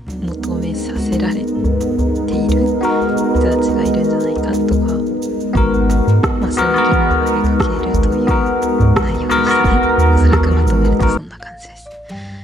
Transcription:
0.10 G#3 B3 D#4 A#4, cabasa
0.28 djembe tone, cabasa
0.44 cabasa
0.62 cabasa
0.79 cabasa
0.96 djembe slap, djembe tone, cabasa
1.12 djembe tone, cabasa
1.31 cabasa
1.47 cabasa
1.64 djembe bass, cabasa
1.81 djembe slap, cabasa
1.99 djembe bass, cabasa
2.15 cabasa
2.32 djembe tone, cabasa
2.49 djembe bass, cabasa
2.67 cabasa
2.81 B3 F#4 A#4, cabasa
3.01 djembe tone, cabasa
3.17 cabasa
3.35 djembe bass, cabasa
3.52 cabasa
3.68 djembe slap, djembe tone, cabasa
3.85 djembe tone, cabasa
4.04 cabasa
4.20 cabasa
4.36 djembe tone, cabasa
4.53 djembe slap, cabasa
4.71 djembe slap, djembe bass, cabasa
4.88 cabasa
5.06 cabasa
5.22 cabasa
5.40 cabasa
5.53 G#1 G#3 B3 D#4 F#4 A#4, kick, cabasa
5.74 djembe tone, cabasa
5.90 djembe slap, cabasa
6.07 G#2, cabasa
6.23 kick, cross-stick, cabasa
6.42 djembe slap, djembe tone, cabasa
6.57 B3 F#4 A#4, djembe tone, cabasa
6.74 B3 F#4, cabasa
6.78 A#4
6.92 kick, cabasa
7.10 djembe bass, cabasa
7.27 cabasa
7.44 djembe bass, cabasa
7.60 kick, cross-stick, cabasa
7.77 djembe tone, cabasa
7.94 G#1, djembe bass, cabasa
8.12 cabasa
8.27 B3 F#4 A#4, kick, cabasa
8.46 djembe tone, cabasa
8.62 djembe slap, cabasa
8.80 G#2, djembe bass, cabasa
8.96 kick, cross-stick, cabasa
9.14 djembe slap, djembe tone, cabasa
9.29 B3 F#4 A#4, djembe tone, cabasa
9.46 B3 F#4, cabasa
9.51 A#4
9.64 F#1, kick, cabasa
9.83 djembe tone, cabasa
9.98 D#2, cabasa
10.16 djembe bass, cabasa
10.32 kick, cross-stick, cabasa
10.51 cabasa
10.66 G#1, cabasa
10.85 djembe slap, cabasa
10.99 G#1 B3 F#4 A#4, kick, cabasa

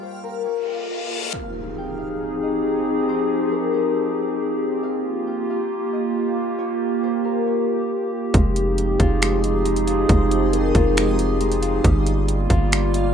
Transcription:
Already playing: G3 A#3 F4 D#5 F5
0.03 C5
0.24 A#4
0.45 C#5, reverse cymbal
1.33 F3 C4 D#4 G4 G#4 F5, impact
1.78 G5
1.99 F5
2.43 D#5
3.09 C5
3.52 A#4
3.74 C5
4.83 A#3 F4 G4 F5
5.27 G5
5.50 F5
5.93 D#5
6.58 C#5
7.03 C5
7.24 A#4
7.46 C#5
8.34 F1 F3 G#3 C4 D#4 F4 G#4 D#5 F5, kick, closed hi-hat
8.56 closed hi-hat
8.78 G5, closed hi-hat
8.99 F1 F4 F5, kick, closed hi-hat
9.22 G#3, finger snap, closed hi-hat
9.43 D#5, closed hi-hat
9.65 G#3, closed hi-hat
9.76 closed hi-hat
9.87 F4, closed hi-hat
10.09 F1 G#3 C5, kick, closed hi-hat
10.31 closed hi-hat
10.52 A#4, closed hi-hat
10.74 F1 F4 C5, kick, closed hi-hat
10.97 G#3, finger snap, closed hi-hat
11.19 closed hi-hat
11.41 G#3, closed hi-hat
11.52 closed hi-hat
11.62 F4, closed hi-hat
11.84 G1 G3 A#3 F4 G4 F5, kick, closed hi-hat
12.07 closed hi-hat
12.28 G5, closed hi-hat
12.50 G1 F4 F5, kick, closed hi-hat
12.72 G3, finger snap, closed hi-hat
12.94 D#5, closed hi-hat

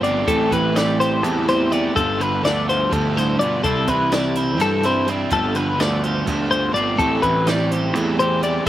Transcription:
Already playing: G2 D3 A3
0.02 G1 D3 F3 B3 C4 D5, closed hi-hat
0.06 F4
0.25 A1 A2 E3 A3 C4 E4 G4 A4, kick, closed hi-hat
0.51 A1 E3 A3 C4 E4 B4, kick, closed hi-hat
0.73 E3 G3 A3 C4 E4 D5, closed hi-hat
0.77 snare
1.00 G4 C5, snare, closed hi-hat
1.21 E2 A2 E3 A3 C4 A4, closed hi-hat
1.25 E2 E4
1.46 A3 C4 E4 G4 C5, snare, closed hi-hat
1.69 E3 A3 B3 C4 E4 D5, closed hi-hat
1.94 G1 G2 D3 F3 B3 F4 A4, kick, closed hi-hat
2.18 D3 F3 B3 F4 B4, closed hi-hat
2.41 D2 D3 F3 B3 F4 D5, closed hi-hat
2.45 A3, snare
2.69 F4 C5, snare, closed hi-hat
2.89 D2 G2 D3 F3 B3 F4 A4, kick, closed hi-hat
3.13 A2 F3 B3 F4 C5
3.18 snare, closed hi-hat
3.38 G2 D3 F3 B3 F4 D5, closed hi-hat
3.42 B2
3.62 C2 C3 G3 C4 E4 A4, kick, closed hi-hat
3.66 E4
3.87 C2 G3 C4 E4 B4, kick, closed hi-hat
3.91 E3
4.11 C3 G3 C4 E4 D5, snare, closed hi-hat
4.35 E4 C5, snare, closed hi-hat
4.57 G2 C3 G3 C4 E4, snare, closed hi-hat
4.62 A4
4.82 G3 C4 E4 C5, snare, closed hi-hat
5.05 C3 G3 C4, closed hi-hat
5.09 E4 D5
5.30 G1 G2 D3 F3 B3 F4 A4, kick, closed hi-hat
5.54 D3 F3 B3 F4 B4, closed hi-hat
5.76 D2 D3 F3 A3 B3 D5, closed hi-hat
5.80 F4, snare
6.04 F4 C5, closed hi-hat
6.25 D2 G2 D3 F3 B3 F4 A4, kick, snare, closed hi-hat
6.48 F3 B3 F4 C5
6.52 closed hi-hat
6.72 G1 D3 F3 B3 F4 D5, closed hi-hat
6.77 C4
6.95 A1 A2 E3 A3 C4 E4 A4, closed hi-hat
6.99 A2 G4, kick
7.20 A1 E3 A3 C4 E4 B4, kick, closed hi-hat
7.45 E3 G3 A3 C4 E4 D5, snare, closed hi-hat
7.71 G4 C5, closed hi-hat
7.93 E2 A2 E3 A3 C4 E4 A4, closed hi-hat
8.17 A3 C4 E4 C5, closed hi-hat
8.22 G4
8.40 E3 A3 C4 E4 D5, closed hi-hat
8.64 C3

